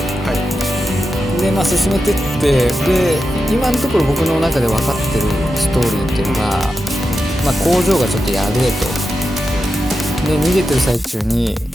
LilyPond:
<<
  \new Staff \with { instrumentName = "Analog synth pad" } { \time 4/4 \key g \major \tempo 4 = 110 << { <b' d''>1 | <d'' c'''>1~ | <d'' c'''>1 | <fis'' b''>1~ |
<fis'' b''>1 | } \\ { fis''1 | g'1 | ees1 | r1 |
r1 | } >> }
  \new Staff \with { instrumentName = "Overdriven electric guitar" } { \time 4/4 \key g \major <g d' fis' b'>8 fis'8 d''8 fis'8 b'8 d'8 fis'8 d'8 | d8 g'8 d''8 g'8 a'8 c'8 g'8 c'8 | c4 d''4 g'8 c'4 c'8 | g8 d'8 d''8 d'8 fis'8 b8 d'8 b8 |
g8 d'8 d''8 d'8 fis'8 b8 d'8 b8 | }
  \new Staff \with { instrumentName = "Overdriven electric guitar" } { \time 4/4 \key g \major <g b fis'>8 b8 d'8 g8 b8 g8 b8 fis'8 | d8 a8 c'8 d8 a8 d8 a8 g'8 | c8 g8 d'8 ees8 g8 ees8 g8 g'8 | g8 b8 d'8 g8 b8 g8 b8 fis'8 |
g8 b8 d'8 g8 b8 g8 b8 fis'8 | }
  \new Staff \with { instrumentName = "Fingered electric bass" } { \clef bass \time 4/4 \key g \major g,,8 g,,8 g,,8 g,,8 g,,8 g,,8 e,,8 c,8 | d,8 d,8 d,8 d,8 d,8 d,8 d,8 d,8 | c,8 c,8 c,8 c,8 c,8 c,8 a,,8 c,8 | g,,8 g,,8 g,,8 g,,8 g,,8 g,,8 g,,8 g,,8 |
g,,8 g,,8 g,,8 g,,8 g,,8 g,,8 e,,8 c,8 | }
  \new DrumStaff \with { instrumentName = "Drums" } \drummode { \time 4/4 r4 r4 r4 r4 | r4 r4 r4 r4 | r4 r4 r4 r4 | <bd cymr>8 cymr16 sn16 cymr8 cymr8 <cymr sn>8 cymr8 cymr8 cymr8 |
<bd cymr>8 cymr16 sn16 cymr8 cymr8 <cymr sn>8 <bd cymr>8 cymr8 cymr8 | }
>>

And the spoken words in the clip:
はいはい。でまあ進めてってで今のところ僕の中で分かってるストーリーっていうのが、まあ、工場がちょっとやべえと。うん。うんで逃げてる最中に、